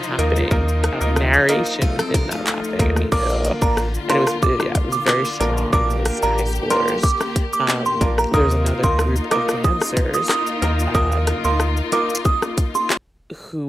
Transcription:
Already playing: F3 D#4 F4
0.03 shaker
0.18 D#2 A#3 D#4 F4 A#4, closed hi-hat, shaker
0.36 shaker
0.51 D#2 A#3 D#4 F4 A#4, kick, shaker
0.68 shaker
0.84 cross-stick, closed hi-hat, shaker
1.01 D2 A#3 D#4 F4 A#4, shaker
1.16 cross-stick, shaker
1.33 shaker
1.49 A#3 D#4 F4 A#4, closed hi-hat, shaker
1.66 shaker
1.82 A3 F4, kick, shaker
1.99 C4 A4, cross-stick, shaker
2.14 D4 A#4, kick, closed hi-hat, shaker
2.31 A3 F4, shaker
2.47 clap, shaker
2.64 shaker
2.79 D#2 A#3 D#4 F4 A#4, kick, closed hi-hat, shaker
2.96 cross-stick, shaker
3.12 A#1 D3 A#3 D4 F4 A#4 D6, kick, crash, shaker
3.29 shaker
3.45 closed hi-hat, shaker
3.62 A1 A#3 D4 F4 A#4 A#5, kick, shaker
3.77 cross-stick, shaker
3.94 shaker
4.10 A#3 D4 F4 A#4 C6, cross-stick, closed hi-hat, low bongo, shaker
4.27 cross-stick, shaker
4.42 D6, kick, high bongo, shaker
4.60 cross-stick, high bongo, shaker
4.75 kick, closed hi-hat, shaker
4.92 D6, shaker
5.08 D6, cross-stick, clap, high bongo, shaker
5.25 shaker
5.40 A#1 A#3 D4 F4 A#4, closed hi-hat, high bongo, low bongo, shaker
5.58 shaker
5.73 A#1 A#3 D4 F4 G4 A#4 D6, kick, shaker
5.90 shaker
6.05 cross-stick, closed hi-hat, shaker
6.23 A1 A#3 D4 F4 A#4 A#5, shaker
6.38 shaker
6.55 shaker
6.70 A#3 D4 F4 A#4 C6, closed hi-hat, low bongo, shaker
6.88 shaker
7.03 D6, kick, high bongo, shaker
7.21 cross-stick, high bongo, shaker
7.36 kick, closed hi-hat, shaker
7.53 D6, shaker
7.68 clap, high bongo, shaker
7.86 C6, shaker
8.01 A#1 A#3 D4 F4 A#4, kick, closed hi-hat, high bongo, low bongo, shaker
8.18 A#5, cross-stick, shaker
8.34 D#2 A#3 D#4 F4 A#4 D#6, kick, shaker
8.51 shaker
8.66 closed hi-hat, shaker
8.83 D2 A#3 D#4 F4 A#4 C6, kick, shaker
8.99 cross-stick, shaker
9.16 shaker
9.31 A#3 D#4 F4 A#4 D6, cross-stick, closed hi-hat, low bongo, shaker
9.49 cross-stick, shaker
9.64 D#6, kick, high bongo, shaker
9.81 cross-stick, high bongo, shaker
9.97 kick, closed hi-hat, shaker
10.14 D#6, shaker
10.29 D#6, cross-stick, clap, high bongo, shaker
10.47 shaker
10.62 D#2 A#3 D#4 F4 A#4, closed hi-hat, high bongo, low bongo, shaker
10.79 shaker
10.94 D#2 A#3 D#4 F4 A#4 D#6, kick, shaker
11.12 shaker
11.27 cross-stick, closed hi-hat, shaker
11.44 D2 A#3 D#4 F4 A#4 C6, shaker
11.60 cross-stick, shaker
11.77 shaker
11.92 A#3 D#4 F4 A#4 D6, closed hi-hat, high bongo, low bongo, shaker
12.10 shaker
12.25 D#6, kick, high bongo, shaker
12.42 cross-stick, high bongo, shaker
12.58 kick, closed hi-hat, shaker
12.75 C6, high bongo, shaker
12.90 clap, high bongo, shaker

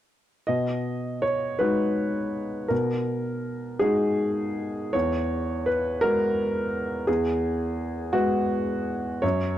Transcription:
0.47 B2 D#5
1.22 C#5
1.59 G#3 D#4 F#4 B4
2.68 B2 A#4
3.79 G#3 D#4 F#4 G#4
4.93 E2 C#5
5.66 B4
6.01 G#3 B3 F#4 A#4
7.07 E2 G#4
8.13 G#3 B3 F#4
9.22 F#2 C#5

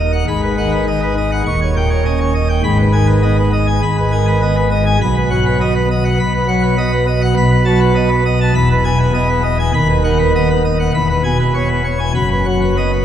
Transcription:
Already playing: D#1 D#2 D#5
0.13 F#5
0.27 G#1 G#2 B5
0.42 B4
0.57 D#3 F#5
0.72 B4
0.87 D#4 D#5
1.02 B4
1.17 D#5
1.32 F#5
1.46 D#1 D#2 C#6
1.61 C#5
1.76 A#2 G5
1.90 C#5
2.05 C#4 D#5
2.20 C#5
2.34 D#5
2.49 G5
2.63 G#1 G#2 B5
2.79 B4
2.93 D#3 G#5
3.07 B4
3.22 B3 D#5
3.37 B4
3.53 D#5
3.67 G#5
3.82 G#1 G#2 B5
3.98 B4
4.12 D#3 G#5
4.27 B4
4.42 B3 D#5
4.56 B4
4.71 D#5
4.86 G#5
5.01 B1 B2 B5
5.16 B4
5.30 F#3 F#5
5.46 B4
5.61 B3 D#5
5.75 B4
5.90 D#5
6.05 F#5
6.19 B1 B2 B5
6.34 B4
6.48 F#3 F#5
6.63 B4
6.78 B3 D#5
6.92 B4
7.07 D#5
7.22 F#5
7.37 B1 B2 B5
7.51 B4
7.65 F#3 A5
7.80 B4
7.95 B3 D#5
8.09 B4
8.25 D#5
8.41 A5
8.55 E1 E2 B5
8.71 B4
8.85 B2 G#5
8.99 B4
9.14 B3 D#5
9.29 B4
9.43 D#5
9.59 G#5
9.74 D#1 D#2 B5
9.89 B4
10.04 D#3 F#5
10.19 B4
10.35 B3 D#5
10.50 B4
10.64 D#5
10.80 F#5
10.94 E1 E2 B5
11.10 B4
11.24 B2 G#5
11.39 B4
11.54 B3 C#5
11.69 B4
11.84 C#5
11.99 G#5
12.15 F#1 F#2 B5
12.31 B4
12.46 F#3 F#5
12.61 B4
12.77 B3 D#5
12.93 B4

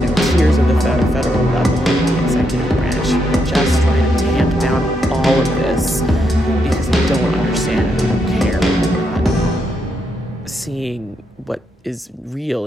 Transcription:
Already playing: F#1 D3 B3 F#4
0.07 closed hi-hat
0.17 snare
0.29 D2, cross-stick
0.38 closed hi-hat
0.50 cross-stick
0.73 C#2
0.81 closed hi-hat
0.92 F#1
1.02 kick
1.23 closed hi-hat
1.34 E1, kick
1.65 kick, cross-stick, closed hi-hat
1.76 closed hi-hat
1.86 snare
1.98 A1
2.07 closed hi-hat
2.19 F#1, cross-stick
2.40 F#1, kick
2.50 E1, closed hi-hat
2.71 G1 G4, kick
2.92 closed hi-hat
3.03 G1
3.34 kick, cross-stick, closed hi-hat
3.46 closed hi-hat
3.55 snare
3.67 D2, cross-stick
3.76 closed hi-hat
3.88 cross-stick
4.11 C#2
4.19 closed hi-hat
4.30 A1
4.40 kick
4.61 closed hi-hat
4.72 kick
5.03 kick, cross-stick, closed hi-hat
5.15 G1, closed hi-hat
5.24 snare
5.45 closed hi-hat
5.57 G1, cross-stick
5.78 kick
5.88 G1, closed hi-hat
6.09 D2 D3 A3 F#4, kick
6.30 closed hi-hat
6.41 D2
6.72 kick, cross-stick, closed hi-hat
6.84 closed hi-hat
6.93 snare
7.05 A1, cross-stick
7.14 closed hi-hat
7.26 cross-stick
7.57 closed hi-hat
7.68 E1
7.78 kick
7.99 closed hi-hat
8.10 C2, kick
8.41 kick, cross-stick, closed hi-hat
8.53 closed hi-hat
8.62 snare
8.74 A1
8.83 closed hi-hat
8.95 cross-stick
9.16 D2, kick
9.26 E1 E3 B3 G4, kick, crash, impact

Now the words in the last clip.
know, tiers of the fe- federal level and the executive branch who are just trying to tamp down on all of this because they don't understand or they don't care or they're not seeing what is real